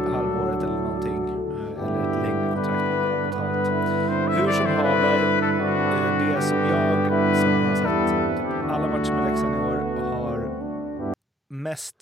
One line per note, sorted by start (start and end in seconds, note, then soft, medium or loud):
0.00 1.41 D2 soft
0.00 1.45 F#3 soft
0.00 1.41 D4 soft
0.00 0.10 F#4 soft
0.00 1.35 A4 medium
0.19 0.56 F#4 soft
0.59 1.00 E4 soft
0.98 1.39 F#4 soft
1.38 1.77 A4 soft
1.78 6.31 G2 soft
1.78 2.52 D3 medium
1.78 2.51 B3 soft
1.78 2.58 E4 medium
1.78 2.52 G4 medium
2.55 3.31 D3 soft
2.55 3.31 B3 medium
2.55 3.34 D4 soft
2.55 3.31 B4 medium
3.31 4.07 D3 medium
3.31 4.10 B3 soft
3.31 3.72 B3 medium
3.31 4.10 B4 medium
3.70 5.61 E4 medium
4.08 5.57 D3 medium
4.08 5.43 C4 soft
4.08 4.29 C5 medium
4.28 4.46 E5 medium
4.46 4.67 D5 medium
4.66 4.84 C5 medium
4.84 5.40 B4 loud
5.42 5.50 A4 medium
5.59 6.34 D3 medium
5.59 6.37 C4 medium
5.59 6.35 D4 medium
5.59 6.37 F#4 medium
6.34 7.88 G2 medium
6.34 7.09 D3 medium
6.34 7.09 B3 medium
6.34 7.10 B3 medium
6.34 7.09 G4 medium
7.10 7.87 D3 medium
7.10 7.85 B3 medium
7.10 7.49 E4 medium
7.10 7.87 B4 medium
7.48 7.85 D4 medium
7.86 8.36 E2 medium
7.86 8.36 G3 medium
7.86 8.26 B3 medium
7.86 8.35 E4 medium
7.86 8.27 A4 medium
8.24 8.65 C4 soft
8.44 8.63 G4 medium
8.62 10.63 D2 medium
8.62 10.63 A3 medium
8.62 9.35 D4 medium
8.62 10.57 F#4 medium
8.62 10.19 F#4 medium
9.43 9.80 D4 medium
9.82 10.23 B3 medium
10.22 10.62 C4 soft
10.61 10.99 D4 soft
10.99 11.14 G2 medium
10.99 11.14 B3 medium
10.99 11.14 D4 soft
10.99 11.14 E4 soft
10.99 11.14 G4 medium